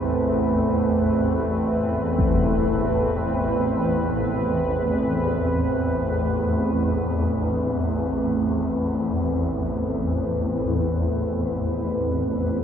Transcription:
0.00 12.64 A1 medium
0.00 12.64 E2 medium
0.00 12.64 A3 medium
0.00 12.64 C4 medium
0.00 12.64 B4 medium
2.18 impact medium
2.72 8.95 A2 soft
7.40 12.64 D4 soft

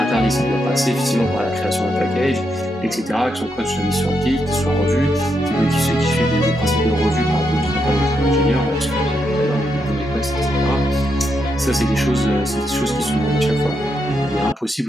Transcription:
0.00 0.14 B2 medium
0.00 0.13 B3 medium
0.00 1.20 B3 medium
0.00 0.12 D#4 medium
0.00 0.65 F#4 medium
0.00 0.14 D#5 medium
0.00 0.18 G#5 medium
0.15 0.49 C#2 soft
0.15 1.22 C#3 soft
0.15 0.68 B3 soft
0.15 0.68 F#4 soft
0.15 3.22 C#5 medium
0.15 0.33 F#5 medium
0.34 0.69 G#5 medium
0.69 1.23 B3 soft
0.69 1.23 G#4 soft
0.69 1.24 G#4 soft
0.69 0.99 F5 medium
0.98 1.07 A5 soft
1.05 1.25 G#5 soft
1.23 1.57 F#1 soft
1.23 3.22 F#2 soft
1.23 1.73 A3 soft
1.23 3.23 A3 soft
1.23 3.23 F#4 soft
1.23 2.83 A4 soft
1.23 2.86 F#5 soft
1.78 1.95 A3 soft
1.96 2.32 B3 soft
2.33 2.86 C#4 soft
2.87 3.04 B3 soft
2.87 2.94 F4 soft
3.04 3.40 C#4 soft
3.04 3.39 G#4 soft
3.40 5.50 F#1 soft
3.40 5.50 F#2 soft
3.40 3.59 F#4 medium
3.40 4.44 F#5 soft
3.59 3.94 G#4 medium
3.96 4.48 A4 medium
4.47 5.50 D4 medium
4.47 4.65 G#4 medium
4.47 5.52 D5 soft
4.65 4.99 A4 medium
5.00 5.18 A4 medium
5.19 5.26 G#4 medium
5.37 5.54 F#4 medium
5.53 6.58 E1 medium
5.53 6.59 E2 medium
5.53 6.07 C#4 medium
5.53 5.70 G#4 medium
5.53 6.61 E5 soft
5.71 6.07 G#4 medium
6.06 6.60 B3 medium
6.06 6.43 B4 medium
6.42 6.49 C#5 medium
6.60 7.65 D#2 medium
6.60 7.65 D#2 soft
6.60 7.13 G#3 medium
6.60 6.78 B4 medium
6.60 8.74 F#5 medium
6.78 6.96 A4 medium
6.95 7.13 G#4 medium
7.14 7.67 F#3 soft
7.14 7.31 F#4 medium
7.31 7.67 G#4 medium
7.66 8.74 C#2 medium
7.66 8.74 C#3 medium
7.66 8.20 A#3 medium
7.66 7.84 F#4 medium
7.84 8.19 G#4 medium
8.20 9.25 C#4 medium
8.20 8.73 A#4 medium
8.74 9.79 D2 soft
8.74 9.79 D3 medium
8.74 8.81 A4 medium
8.74 10.28 C#5 soft
8.91 9.00 B4 medium
9.01 9.10 G#4 medium
9.08 9.27 F#4 medium
9.27 9.80 F#3 soft
9.27 9.53 A4 medium
9.55 9.64 G#4 soft
9.63 9.81 F#4 medium
9.80 13.04 C#2 soft
9.80 13.04 C#3 soft
9.80 11.70 G#3 soft
9.80 11.43 F4 medium
10.35 10.42 A4 medium
10.52 10.88 B4 soft
10.89 11.42 C#5 soft
11.43 11.51 F4 soft
11.43 11.61 B4 soft
11.62 11.97 G#4 soft
11.62 11.97 C#5 soft
11.97 12.47 C#4 soft
11.97 12.15 F4 medium
12.15 12.50 F#4 medium
12.50 12.68 F4 medium
12.50 13.03 G#4 medium
12.68 12.86 C#4 soft
12.86 13.04 B3 soft
13.04 14.09 D2 soft
13.04 14.09 D3 soft
13.04 13.57 A3 soft
13.04 13.22 F#4 medium
13.04 14.11 F#5 soft
13.21 13.57 A4 medium
13.58 14.10 F#3 soft
13.58 13.65 A4 medium
13.77 13.93 G#4 medium
13.94 14.11 F#4 medium
14.10 14.52 C#2 medium
14.10 14.52 C#3 soft
14.10 14.52 F3 soft
14.10 14.28 G#4 medium
14.10 14.52 F5 soft
14.30 14.52 G#4 medium

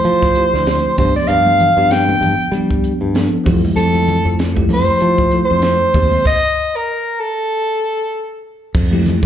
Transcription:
0.00 0.28 F3 medium
0.00 0.28 A3 medium
0.00 0.29 E4 medium
0.00 0.29 A4 medium
0.00 0.96 C5 medium
0.05 0.44 F3 medium
0.05 closed hi-hat medium
0.23 kick medium
0.23 snare soft
0.35 0.92 F3 medium
0.35 0.92 A3 medium
0.35 0.93 E4 medium
0.35 0.93 G4 medium
0.35 closed hi-hat medium
0.54 0.79 D2 medium
0.54 snare soft
0.67 snare medium
0.67 closed hi-hat medium
0.97 1.12 G2 medium
0.97 1.68 F3 medium
0.97 1.68 B3 medium
0.97 1.69 D4 medium
0.97 1.69 G4 medium
0.97 1.14 C5 medium
0.97 kick loud
0.97 open hi-hat medium
0.97 high conga medium
0.97 low conga medium
1.16 1.29 D5 medium
1.16 high conga medium
1.27 1.69 G2 medium
1.27 1.93 F5 loud
1.27 closed hi-hat medium
1.46 high conga medium
1.60 closed hi-hat medium
1.60 low conga medium
1.77 2.14 G2 medium
1.77 2.46 F3 medium
1.77 2.46 B3 medium
1.77 2.46 D4 medium
1.77 2.46 G4 medium
1.91 2.53 G5 medium
1.91 snare medium
1.91 closed hi-hat medium
2.09 high conga medium
2.21 2.36 G2 medium
2.21 closed hi-hat medium
2.21 low conga medium
2.39 muted fingered electric bass stroke soft
2.52 3.09 F3 medium
2.52 2.92 G3 medium
2.52 3.10 B3 medium
2.52 3.10 D4 medium
2.52 closed hi-hat medium
2.56 3.11 G4 medium
2.71 kick medium
2.84 closed hi-hat medium
3.01 3.27 G2 medium
3.14 3.43 F3 medium
3.14 3.46 B3 medium
3.14 3.46 D4 medium
3.14 3.47 A4 medium
3.14 snare loud
3.14 closed hi-hat medium
3.44 3.61 F2 medium
3.44 3.88 F3 medium
3.44 3.88 A3 medium
3.44 3.89 E4 medium
3.44 3.89 G4 medium
3.44 kick medium
3.44 open hi-hat medium
3.44 high conga medium
3.44 low conga medium
3.65 high conga medium
3.76 4.16 F2 medium
3.76 4.35 A4 medium
3.76 closed hi-hat medium
3.93 4.49 F3 medium
3.93 4.49 A3 medium
3.93 4.49 E4 medium
3.93 4.50 A4 medium
3.93 high conga medium
4.08 closed hi-hat medium
4.08 low conga medium
4.25 4.62 F2 medium
4.39 snare medium
4.39 closed hi-hat medium
4.55 5.25 F3 medium
4.55 5.25 A3 medium
4.55 5.25 E4 medium
4.55 5.26 G4 medium
4.55 kick medium
4.55 high conga medium
4.69 4.84 F2 medium
4.69 open hi-hat medium
4.69 low conga medium
4.73 5.40 C5 medium
4.88 muted fingered electric bass stroke soft
5.01 5.41 F3 medium
5.01 closed hi-hat medium
5.18 kick medium
5.31 5.88 F3 medium
5.31 5.88 A3 medium
5.31 5.89 E4 medium
5.31 5.89 A4 medium
5.31 closed hi-hat medium
5.45 6.23 C5 medium
5.51 5.76 F2 medium
5.62 snare medium
5.62 closed hi-hat medium
5.93 6.09 D#2 medium
5.93 6.22 D#3 medium
5.93 6.22 A#3 medium
5.93 6.23 C4 medium
5.93 6.23 G4 medium
5.93 kick loud
5.93 open hi-hat medium
5.93 high conga medium
5.93 low conga medium
6.11 high conga medium
6.25 6.77 D#5 loud
6.25 kick medium
6.25 crash medium
6.76 7.21 A#4 medium
7.20 8.43 A4 medium
8.74 9.14 F2 medium
8.74 kick medium
8.74 crash medium
8.91 9.26 F3 medium
8.91 9.26 A3 medium
8.91 9.26 E4 medium
8.91 9.26 G4 medium
8.91 high conga medium
9.06 snare soft
9.06 closed hi-hat soft
9.06 low conga medium

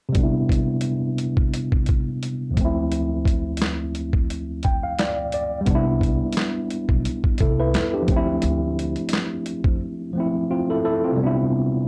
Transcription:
0.09 2.49 C3 medium
0.09 2.51 G3 medium
0.15 2.53 B3 medium
0.15 kick loud
0.15 closed hi-hat medium
0.19 2.55 D4 medium
0.19 2.57 E4 medium
0.49 kick medium
0.49 closed hi-hat medium
0.81 closed hi-hat medium
1.18 closed hi-hat medium
1.37 kick medium
1.54 closed hi-hat medium
1.72 kick medium
1.86 kick medium
1.86 closed hi-hat medium
2.23 closed hi-hat medium
2.51 5.26 D2 medium
2.51 5.27 F3 medium
2.57 5.29 A3 medium
2.57 5.31 C4 medium
2.57 kick medium
2.57 closed hi-hat medium
2.65 5.33 E4 medium
2.92 closed hi-hat medium
3.25 kick medium
3.25 closed hi-hat medium
3.57 closed hi-hat medium
3.62 snare loud
3.62 clap medium
3.95 closed hi-hat medium
4.13 kick medium
4.30 closed hi-hat medium
4.63 4.82 G5 medium
4.63 kick medium
4.63 closed hi-hat medium
4.84 4.97 F5 medium
4.99 5.31 D5 medium
4.99 snare loud
4.99 clap medium
4.99 closed hi-hat medium
5.32 5.65 D5 medium
5.32 closed hi-hat medium
5.61 8.01 G3 medium
5.66 6.17 C2 medium
5.66 8.04 B3 medium
5.66 kick medium
5.66 closed hi-hat medium
5.71 7.38 D4 medium
5.75 7.40 E4 medium
6.01 kick medium
6.01 closed hi-hat medium
6.33 closed hi-hat medium
6.37 snare loud
6.37 clap medium
6.70 closed hi-hat medium
6.89 7.04 B1 medium
6.89 kick medium
7.05 closed hi-hat medium
7.24 kick medium
7.38 7.72 C2 medium
7.38 7.58 E4 soft
7.38 7.58 A4 medium
7.38 kick medium
7.38 closed hi-hat medium
7.59 7.92 E4 medium
7.59 7.92 B4 medium
7.74 8.09 E2 medium
7.74 snare loud
7.74 clap medium
7.74 closed hi-hat medium
7.94 8.27 D4 medium
7.94 8.26 G4 medium
8.02 10.08 F3 medium
8.07 8.41 D2 medium
8.07 10.11 A3 medium
8.07 kick medium
8.07 closed hi-hat medium
8.11 10.13 C4 medium
8.16 10.15 E4 medium
8.42 8.93 D2 medium
8.42 closed hi-hat medium
8.79 closed hi-hat medium
8.96 closed hi-hat soft
9.09 closed hi-hat medium
9.13 snare loud
9.13 clap medium
9.46 closed hi-hat medium
9.64 9.79 F2 medium
9.64 kick medium
10.13 11.18 F3 medium
10.13 11.19 A3 soft
10.17 10.50 C4 soft
10.17 10.52 E4 medium
10.51 10.69 C4 soft
10.51 10.68 F4 medium
10.70 10.84 E4 medium
10.70 10.84 A4 medium
10.85 11.03 E4 medium
10.85 11.03 A4 medium
11.04 11.37 C4 medium
11.04 11.37 F4 medium
11.13 11.87 C3 medium
11.13 11.87 G3 medium
11.20 11.87 B3 medium
11.20 11.87 D4 medium
11.26 11.87 E4 medium

